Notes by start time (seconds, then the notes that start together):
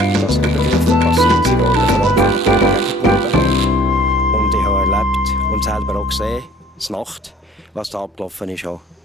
Already playing: G2 B2 B3 F4 B4 F5
0.00 high bongo, high conga, high timbale, claves
0.14 D3 D4 F4, high bongo, high conga, high timbale, low timbale, short guiro
0.28 D2 B2 B3 B4, high bongo, high conga, short guiro
0.43 high bongo, high conga, high timbale, long guiro, claves
0.58 B2 B3 B4, high conga
0.71 E2, high bongo, low bongo, high conga, high timbale, low timbale, short guiro
0.86 B2 B3 A4 B4 A5, high bongo, high conga, short guiro
1.01 high bongo, high conga, high timbale, long guiro, claves
1.16 D3 D4 E4 B4 B5, high bongo, high conga, high timbale
1.30 high bongo, high conga, high timbale, low timbale, short guiro
1.45 B1 B2 B3 G4 B4 G5, high bongo, high conga, high timbale, short guiro, claves
1.59 B4 B5, high bongo, high conga, long guiro
1.74 D3 D4 E4 A4 A5, high bongo, high conga, high timbale
1.88 G1 B2 B3 B4, high bongo, low bongo, high conga, high timbale, low timbale, short guiro, claves
2.03 B4 B5, high conga, short guiro
2.17 G1 G3 B3 D4 F4 G4 B4 G5, high bongo, high conga, high timbale, long guiro, claves
2.46 G1 G3 B3 D4 F4 G4 B4 G5, high bongo, high conga, high timbale, long guiro, claves
2.60 G1 G3 B3 D4 F4 G4 B4 G5, high bongo, high conga, high timbale, long guiro, claves
3.04 G1 G3 B3 D4 F4 G4 B4 G5, high bongo, high conga, high timbale, long guiro, claves
3.33 C2 C3 G3 C4 D4 E4 C5 C6, low bongo, low conga, low timbale, long guiro, claves